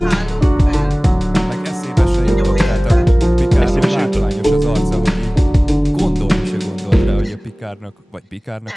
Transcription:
Already playing: D1 D3 F#3 F4
0.11 snare, closed hi-hat
0.28 closed hi-hat
0.41 F#1 D4 F#4, kick, closed hi-hat
0.60 kick, closed hi-hat
0.73 D3, closed hi-hat
0.91 closed hi-hat
1.04 D1 F#3, kick, closed hi-hat
1.21 closed hi-hat
1.34 F#3, snare, closed hi-hat
1.52 closed hi-hat
1.66 closed hi-hat
1.83 closed hi-hat
1.97 G1 F3, kick, closed hi-hat
2.14 closed hi-hat
2.27 G3 A#4, closed hi-hat
2.45 closed hi-hat
2.58 C5, snare, closed hi-hat
2.76 closed hi-hat
2.90 A#1 F4, kick, closed hi-hat
3.07 A#4, kick, closed hi-hat
3.21 F3, closed hi-hat
3.38 closed hi-hat
3.51 F1 G3, kick, closed hi-hat
3.68 closed hi-hat
3.82 G3, snare, closed hi-hat
3.99 closed hi-hat
4.13 G1, closed hi-hat
4.31 closed hi-hat
4.44 D1 D3 A4, closed hi-hat
4.62 closed hi-hat
4.75 F#3, closed hi-hat
4.92 F4, closed hi-hat
5.05 snare, closed hi-hat
5.23 closed hi-hat
5.36 F#1 D4 F#4, kick, closed hi-hat
5.54 kick, closed hi-hat
5.68 D3, closed hi-hat
5.85 closed hi-hat
5.99 D1 F#3, closed hi-hat
6.16 closed hi-hat
6.29 F#3, snare, closed hi-hat
6.47 closed hi-hat
6.61 closed hi-hat
6.78 closed hi-hat
6.92 G1 F3 G3 A#3 G4, kick, snare

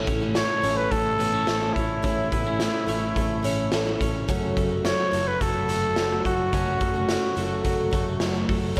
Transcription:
Already playing: A2 E3 A3 C#4 E4 A4
0.07 A1 C#4, kick, closed hi-hat
0.20 A3 C#4 E4 A4
0.35 A3 C#5, snare, closed hi-hat
0.62 A1 A3 C#4 E4 A4, closed hi-hat
0.77 B4
0.92 A1 A3 A4, kick, closed hi-hat
1.18 A1 A3 B3 C#4 E4 A4, closed hi-hat
1.34 C#4
1.46 A1 A3 C#4, snare, closed hi-hat
1.60 A3 C#4 E4 A4
1.73 A1 C#4 E4, kick, closed hi-hat
2.02 A1 A2 E3 A3 C#4 E4 A4, kick, closed hi-hat
2.32 A1 B3, kick, closed hi-hat
2.44 A3 C#4 E4 A4
2.60 A3, snare, closed hi-hat
2.87 A1 A3 C#4 E4 A4, closed hi-hat
3.16 A1 A3, kick, closed hi-hat
3.43 A1 A3 C#4 E4 A4, closed hi-hat
3.72 A1 A3 C#4 E4 A4, snare, closed hi-hat
3.85 A3 C#4 E4 A4
4.01 A1 C#4, kick, closed hi-hat
4.28 F#1 F#2 C#3 F#3 A3 C#4 F#4 A4, kick, closed hi-hat
4.57 F#1 A3, kick, closed hi-hat
4.69 F#3 A3 F#4 A4
4.85 F#3 C#5, snare, closed hi-hat
5.12 F#1 F#3 A3 F#4 A4, closed hi-hat
5.28 B4
5.41 F#1 F#3 A4, kick, closed hi-hat
5.68 F#1 F#3 A3 F#4 A4, closed hi-hat
5.96 F#1 F#3 A3 F#4 A4, snare, closed hi-hat
6.10 F#3 A3 F#4 A4
6.25 F#1 A3 F#4, kick, closed hi-hat
6.52 F#1 F#2 C#3 F#3 A3 C#4 F#4 A4, kick, closed hi-hat
6.81 F#1 A3, kick, closed hi-hat
6.94 F#3 A3 F#4 A4
7.09 F#3, snare, closed hi-hat
7.36 F#1 F#3 A3 F#4 A4, closed hi-hat
7.64 F#1 F#3, kick, closed hi-hat
7.91 F#1 F#3 A3 F#4 A4, kick, closed hi-hat
8.20 F#1 F#3 A3 F#4 A4, snare, closed hi-hat
8.34 F#3 A3 F#4 A4
8.49 F#1 A3, kick, open hi-hat
8.76 C#3

